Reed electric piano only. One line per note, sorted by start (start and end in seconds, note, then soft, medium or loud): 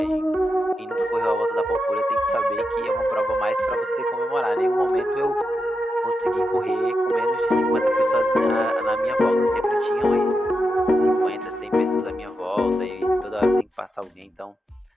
7.50 7.76 A#3 medium
7.50 7.76 D#4 medium
7.50 7.76 F#4 medium
7.50 7.77 A#4 loud
8.35 8.60 A#3 medium
8.35 8.61 D#4 medium
8.35 8.61 F#4 medium
8.35 8.61 A#4 loud
9.20 9.45 A#3 medium
9.20 9.45 C#4 medium
9.20 9.45 F#4 medium
9.20 9.46 A#4 loud
10.03 10.29 A#3 loud
10.03 10.29 C#4 medium
10.03 10.30 F#4 medium
10.03 10.30 A#4 loud
10.88 11.14 A#3 medium
10.88 11.14 D#4 medium
10.88 11.14 F#4 medium
10.88 11.14 A#4 loud
11.73 11.98 A#3 loud
11.73 11.98 D#4 medium
11.73 11.99 F#4 medium
11.73 11.99 A#4 loud
12.57 12.83 A#3 medium
12.57 12.83 C#4 medium
12.57 12.83 F#4 medium
12.57 12.83 A#4 loud
13.42 13.61 A#3 loud
13.42 13.61 C#4 medium
13.42 13.61 F#4 medium
13.42 13.61 A#4 loud